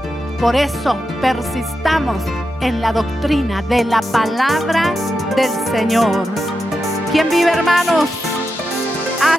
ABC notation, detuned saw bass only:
X:1
M:4/4
L:1/16
Q:1/4=128
K:Gm
V:1 name="Detuned saw bass" clef=bass
D,,16- | D,,16 | G,,,3 G,,,3 G,,,3 G,,, G,,,3 G,,, G,,,2 | G,,,3 G,,,3 G,,,3 G,,, G,,,3 z G,,,2 |
F,,,3 F,,,3 F,,,3 F,,, F,,,3 F,,, F,,,2 |]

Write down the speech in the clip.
Por eso persistamos en la doctrina de la palabra del Señor. ¿Quién vive, hermanos? A